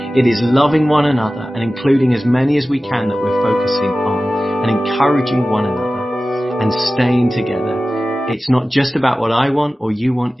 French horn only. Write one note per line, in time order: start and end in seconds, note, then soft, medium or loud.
0.00 0.42 E3 soft
0.41 1.23 D3 soft
1.21 1.64 C3 soft
1.63 2.03 B2 soft
2.04 2.46 D3 soft
2.45 2.84 E3 soft
2.85 3.96 B4 loud
3.95 4.69 A4 loud
4.68 5.05 G4 medium
5.04 5.42 F#4 medium
5.40 5.79 A4 medium
5.77 6.15 B4 medium
6.14 6.52 F#4 medium
6.51 6.88 A4 medium
6.86 7.21 G4 medium
7.21 7.93 F#4 medium
7.91 8.29 E4 medium
8.27 8.33 F#4 medium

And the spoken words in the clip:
It is loving one another and including as many as we can that we're focusing on and encouraging one another and staying together it's not just about what I want or you want.